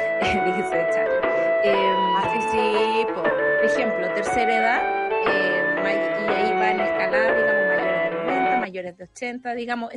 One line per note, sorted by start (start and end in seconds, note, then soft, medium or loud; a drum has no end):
0.00 1.23 A2 medium
0.00 0.23 E3 medium
0.00 0.24 E5 loud
0.05 frame drum soft
0.22 0.74 F#3 medium
0.22 0.71 F#5 loud
0.22 frame drum medium
0.71 0.88 E3 medium
0.71 1.08 E5 medium
0.71 frame drum medium
0.88 1.06 D3 medium
1.06 1.22 C3 medium
1.06 1.21 C5 medium
1.06 frame drum soft
1.22 5.26 A2 medium
1.22 1.68 E3 medium
1.22 1.76 E5 medium
1.22 frame drum medium
1.40 frame drum soft
1.67 1.73 C4 medium
1.73 2.23 B3 medium
1.73 2.25 B5 medium
1.73 frame drum medium
1.90 frame drum soft
2.06 frame drum soft
2.23 2.57 A3 medium
2.23 2.73 A5 medium
2.23 frame drum medium
2.40 frame drum soft
2.58 2.73 B3 medium
2.74 3.09 A3 medium
2.74 2.80 B5 medium
2.74 frame drum medium
2.79 3.02 A5 medium
2.91 frame drum soft
3.08 3.24 E3 medium
3.08 frame drum soft
3.24 3.31 D3 medium
3.24 3.32 D5 medium
3.24 frame drum medium
3.31 3.41 C5 medium
3.39 3.57 D3 medium
3.39 3.77 D5 medium
3.39 frame drum soft
3.59 3.75 D3 medium
3.75 4.08 E3 medium
3.75 4.26 E5 medium
3.75 frame drum soft
3.92 frame drum soft
4.09 4.26 E3 medium
4.09 frame drum soft
4.25 4.58 F#3 medium
4.25 4.78 F#5 medium
4.25 frame drum medium
4.59 4.75 F#3 medium
4.59 frame drum soft
4.76 5.11 G3 medium
4.76 5.10 G5 medium
4.76 frame drum medium
4.93 frame drum soft
5.10 5.26 A3 medium
5.10 5.26 A5 medium
5.26 8.65 A2 medium
5.26 5.78 D3 medium
5.26 5.74 D3 medium
5.26 5.78 D5 medium
5.26 frame drum loud
5.43 frame drum soft
5.77 6.24 E3 medium
5.77 6.10 E3 medium
5.77 6.30 E5 medium
5.77 frame drum medium
5.94 frame drum soft
6.11 6.28 E3 medium
6.11 frame drum soft
6.27 6.80 F#3 medium
6.27 6.79 F#3 medium
6.27 6.81 F#5 medium
6.27 frame drum medium
6.44 frame drum soft
6.78 7.11 E3 medium
6.78 6.95 E3 medium
6.78 7.11 E5 medium
6.78 frame drum medium
6.95 7.11 D3 medium
6.95 frame drum soft
7.11 7.30 C3 medium
7.11 7.28 C3 medium
7.11 7.31 C5 medium
7.11 frame drum soft
7.29 7.78 D3 medium
7.29 7.80 D3 medium
7.29 7.81 D5 medium
7.29 frame drum medium
7.46 frame drum soft
7.78 8.10 E3 medium
7.78 8.12 E3 medium
7.78 7.84 F#5 medium
7.78 frame drum medium
7.83 8.07 E5 medium
7.95 frame drum soft
8.11 8.29 E3 medium
8.11 8.32 E3 medium
8.28 8.45 F#3 medium
8.28 8.62 F#3 medium
8.28 8.60 F#5 medium
8.28 frame drum medium
8.46 8.62 G3 medium
8.46 frame drum soft
8.61 8.65 F#5 medium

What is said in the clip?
eh, dice Charlie. Eh, Así sí, po. Por ejemplo, tercera edad, eh, y ahí va en escalada, digamos, mayores de 90, mayores de 80, digamos.